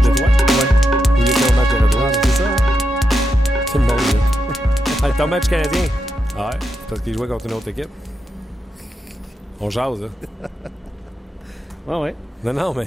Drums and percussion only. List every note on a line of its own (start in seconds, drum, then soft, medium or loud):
0.05 cross-stick soft
0.17 closed hi-hat medium
0.27 kick loud
0.39 cross-stick medium
0.39 closed hi-hat soft
0.49 cross-stick medium
0.49 snare loud
0.61 closed hi-hat medium
0.70 kick loud
0.70 cross-stick soft
0.83 closed hi-hat medium
0.92 cross-stick medium
1.05 kick loud
1.05 closed hi-hat medium
1.27 closed hi-hat soft
1.29 closed hi-hat soft
1.32 closed hi-hat soft
1.34 snare loud
1.34 closed hi-hat soft
1.36 closed hi-hat soft
1.39 cross-stick medium
1.39 closed hi-hat soft
1.42 closed hi-hat soft
1.45 kick loud
1.45 closed hi-hat soft
1.49 closed hi-hat medium
1.70 cross-stick soft
1.80 kick loud
1.92 cross-stick soft
1.92 closed hi-hat medium
2.14 closed hi-hat soft
2.24 kick loud
2.24 snare loud
2.36 closed hi-hat medium
2.46 cross-stick soft
2.58 kick loud
2.58 closed hi-hat soft
2.68 cross-stick medium
2.80 closed hi-hat medium
3.02 kick loud
3.02 closed hi-hat soft
3.11 cross-stick medium
3.11 snare loud
3.33 kick loud
3.46 closed hi-hat soft
3.55 cross-stick soft
3.67 closed hi-hat medium
3.77 kick loud
3.89 cross-stick medium
3.89 closed hi-hat soft
3.92 cross-stick medium
3.94 cross-stick soft
3.97 cross-stick soft
3.99 cross-stick medium
3.99 snare medium
4.02 snare medium
4.05 snare medium
4.08 kick loud
4.08 snare loud
4.08 closed hi-hat medium
4.21 kick loud
4.33 closed hi-hat soft
4.55 closed hi-hat medium
4.65 kick loud
4.77 closed hi-hat soft
4.86 snare loud
4.99 kick loud
4.99 closed hi-hat medium
5.43 kick loud
5.43 closed hi-hat medium
5.64 closed hi-hat soft
5.74 kick soft
5.74 snare loud
5.78 kick medium
5.81 kick medium
5.86 kick medium
5.86 closed hi-hat medium
5.89 kick medium
5.93 kick medium
6.08 closed hi-hat soft
6.18 kick loud
6.30 closed hi-hat medium
6.52 kick medium
6.52 closed hi-hat soft
6.62 snare loud
6.74 closed hi-hat medium
6.96 kick loud
6.96 closed hi-hat soft
7.18 closed hi-hat medium
7.27 kick medium
7.40 closed hi-hat soft
7.49 snare loud
7.62 closed hi-hat medium
7.71 kick loud
7.84 closed hi-hat soft
8.05 kick loud
8.05 closed hi-hat medium
8.27 closed hi-hat soft
8.49 kick loud
8.81 kick medium
8.93 closed hi-hat medium
9.15 closed hi-hat soft
9.24 kick loud
9.24 snare loud
9.37 closed hi-hat medium
9.59 kick medium
9.59 closed hi-hat soft
9.81 closed hi-hat medium
10.02 closed hi-hat soft
10.12 kick loud
10.12 snare loud
10.24 closed hi-hat medium
10.34 kick medium
10.46 closed hi-hat soft
10.68 closed hi-hat medium
10.78 kick loud
10.90 closed hi-hat soft
11.00 snare loud
11.12 kick medium
11.12 closed hi-hat medium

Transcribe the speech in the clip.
De Détroit? Ouais. Ou il était au match des Red Ah, Wings? mais c'est ça, hein? C'est le monde, là. ah, au match canadien? Ah ouais, c'est parce qu'il jouait contre une autre équipe. On jase, là. Ouais, ouais. Non, non, mais.